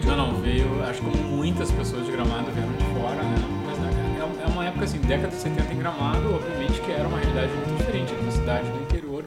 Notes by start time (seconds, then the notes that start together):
Already playing: C3 F#3 A#3 D#4 A#5
0.03 F#3 C4 D#4 A#4, kick, snare
0.17 D#2, muted clean electric guitar stroke
0.31 F#2 F#4, muted clean electric guitar stroke, mid tom
0.44 A1 F#3 C4 D#4 G4 A#4, floor tom
0.57 A#1 D3 G3 A#3 D4 F4 A#4, kick, closed hi-hat
0.73 closed hi-hat
0.87 closed hi-hat
1.00 A#2 G3 D4 F4 A#4, closed hi-hat
1.14 G2 G3 D4 F4 A#4, kick, snare
1.27 muted clean electric guitar stroke, closed hi-hat
1.42 F2, muted clean electric guitar stroke, open hi-hat
1.55 G3 D4 F4 A#4, closed hi-hat
1.68 A#1 G3 D4 F4 G4 A#4 G5, kick, closed hi-hat
1.83 muted clean electric guitar stroke, closed hi-hat
1.97 F4, muted clean electric guitar stroke, closed hi-hat
2.11 G3 D4 F4 A#4, closed hi-hat
2.25 A#4, muted clean electric guitar stroke, kick, snare
2.38 G3 D4 F4 A#4, closed hi-hat
2.53 A1 F4, muted clean electric guitar stroke, open hi-hat
2.66 G4, muted clean electric guitar stroke, closed hi-hat
2.80 A#1 G3 D4 F4 A#4, kick, closed hi-hat
2.93 muted clean electric guitar stroke, closed hi-hat
3.07 G3 D4 F4 A#4, closed hi-hat
3.21 A#2 G3 D4 F4 A#4, closed hi-hat
3.37 kick, snare
3.50 G2, muted clean electric guitar stroke, closed hi-hat
3.64 G3 D4 F4 G4 A#4, open hi-hat
3.77 F2, muted clean electric guitar stroke, snare, closed hi-hat
3.91 A#1, muted clean electric guitar stroke, kick, closed hi-hat
4.04 G3 D4 F4 A#4, closed hi-hat
4.18 muted clean electric guitar stroke, closed hi-hat
4.33 muted clean electric guitar stroke, closed hi-hat
4.47 muted clean electric guitar stroke, kick, snare
4.61 G3 D4 F4 A#4, closed hi-hat
4.75 D2 G3 D4 F4 A#4, open hi-hat
4.89 muted clean electric guitar stroke, closed hi-hat
5.02 D#2 C3 F#3 A#3 C4 D#4 F#4 A#4 D#5 A#5, kick, closed hi-hat
5.19 closed hi-hat
5.31 F#4, muted clean electric guitar stroke, closed hi-hat
5.45 D#3 F#3 C4 D#4 A#4, closed hi-hat
5.58 F#3 C4 D#4 A#4, kick, snare
5.72 C3, muted clean electric guitar stroke, closed hi-hat
5.86 muted clean electric guitar stroke, open hi-hat
5.98 A#2 F#3 C4 D#4 A#4, snare, closed hi-hat
6.13 D#2 F#3 C4 D#4 A#4, kick, closed hi-hat
6.26 muted clean electric guitar stroke, closed hi-hat
6.41 C5, muted clean electric guitar stroke, closed hi-hat
6.54 F#3 C4 D#4 A#4, closed hi-hat
6.68 A#4, muted clean electric guitar stroke, kick, snare
6.82 F#3 C4 D#4 A#4, closed hi-hat
6.96 D2 F#4, open hi-hat
7.10 A4, muted clean electric guitar stroke, closed hi-hat
7.23 D#2 F#3 C4 D#4 A#4, kick, closed hi-hat
7.37 muted clean electric guitar stroke, closed hi-hat
7.51 F#3 C4 D#4 A#4, closed hi-hat
7.64 D#3 F#3 C4 D#4 A#4, closed hi-hat
7.79 C5, kick, snare
7.92 C3, muted clean electric guitar stroke, closed hi-hat
8.07 F#3 C4 D#4 A#4, closed hi-hat
8.21 A#2, muted clean electric guitar stroke, snare, closed hi-hat
8.35 D#2, muted clean electric guitar stroke, kick, high tom
8.49 F#3 C4 D#4 A#4
8.62 mid tom
8.77 muted clean electric guitar stroke
8.90 muted clean electric guitar stroke, kick, mid tom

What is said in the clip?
de Não, outro... não, veio, acho que como muitas pessoas de Gramado vieram de fora, né? Mas né, é, é uma época assim, década de 70 em Gramado, obviamente que era uma realidade muito diferente. Era uma cidade do interior